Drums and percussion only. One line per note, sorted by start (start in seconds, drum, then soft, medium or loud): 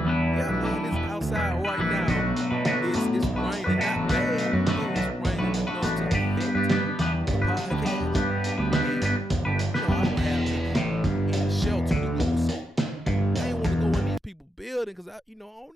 2.08 kick loud
2.08 closed hi-hat medium
2.36 closed hi-hat medium
2.65 snare loud
2.65 closed hi-hat medium
2.94 closed hi-hat medium
3.23 kick loud
3.23 closed hi-hat medium
3.52 closed hi-hat medium
3.81 closed hi-hat medium
4.09 kick loud
4.09 closed hi-hat medium
4.38 closed hi-hat medium
4.67 snare loud
4.67 closed hi-hat medium
4.96 closed hi-hat medium
5.25 kick loud
5.25 snare soft
5.25 closed hi-hat medium
5.54 closed hi-hat medium
5.83 closed hi-hat medium
6.11 kick loud
6.11 closed hi-hat medium
6.41 closed hi-hat medium
6.70 snare loud
6.70 closed hi-hat medium
6.99 snare soft
6.99 closed hi-hat medium
7.27 kick loud
7.27 closed hi-hat medium
7.57 snare soft
7.57 closed hi-hat medium
7.86 closed hi-hat medium
8.15 kick loud
8.15 closed hi-hat loud
8.44 closed hi-hat medium
8.73 snare loud
8.73 closed hi-hat medium
9.02 closed hi-hat medium
9.30 kick loud
9.30 closed hi-hat medium
9.59 closed hi-hat medium
9.75 snare medium
9.88 kick medium
10.03 snare medium
10.17 kick medium
10.17 crash loud
10.46 snare soft
10.46 closed hi-hat medium
10.75 snare loud
10.75 closed hi-hat medium
11.04 kick loud
11.04 closed hi-hat medium
11.33 snare soft
11.33 closed hi-hat loud
11.62 kick medium
11.62 closed hi-hat medium
11.91 kick loud
11.91 closed hi-hat medium
12.20 kick loud
12.20 closed hi-hat medium
12.49 closed hi-hat medium
12.77 snare loud
12.77 closed hi-hat medium
13.06 kick medium
13.06 closed hi-hat medium
13.36 snare soft
13.36 closed hi-hat loud
13.64 kick medium
13.64 closed hi-hat medium
13.94 kick loud
13.94 closed hi-hat medium